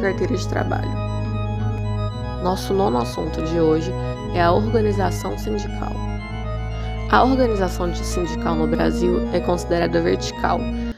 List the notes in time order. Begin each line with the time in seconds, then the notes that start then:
0.04 G#1 G#2 B5
0.17 G#5
0.30 D#5
0.43 G#5
0.56 F#5
0.68 G#5
0.81 B5
0.94 D#5
1.06 D#3 B5
1.20 G#5
1.33 D#5
1.45 G#5
1.58 F#5
1.70 G#5
1.84 B5
1.97 D#5
2.09 B1 B2 B5
2.23 G#5
2.35 D#5
2.48 G#5
2.61 F#5
2.73 G#5
2.86 B5
2.99 D#5
3.12 B1 B2 B5
3.24 D#4 G#5
3.38 D#5
3.50 G#5
3.63 F#5
3.77 G#5
3.89 B5
4.02 D#5
4.15 G#1 G#2 B5
4.28 G#5
4.40 F5
4.53 G#5
4.66 F#5
4.79 G#5
4.92 B5
5.04 F5
5.17 G#1 G#2 B5
5.30 G#5
5.42 F5
5.55 G#5
5.68 F#5
5.81 G#5
5.93 B5
6.07 F5
6.18 A1 A2 C6
6.31 F#5
6.44 D#5
6.57 F#5
6.70 F5
6.83 F#5
6.95 C6
7.08 D#5
7.20 A3 C6
7.33 F#5
7.46 D#5
7.59 F#5
7.72 F5
7.84 F#5
7.98 C6
8.11 D#5
8.23 A#1 A#2 A#5
8.36 F5
8.48 D5
8.61 F5
8.73 D#5
8.86 F5
8.99 A#5
9.11 D5
9.24 B1 B2 G#5
9.38 D#5
9.51 G#4
9.64 G#5
9.77 F#5
9.91 G#5
10.04 D#5
10.18 G#4
10.31 A#1 A#2 A#5
10.44 F#5
10.58 D#5
10.71 F#5
10.84 F5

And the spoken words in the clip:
carteira de trabalho. Nosso nono assunto de hoje é a organização sindical. A organização sindical no Brasil é considerada vertical.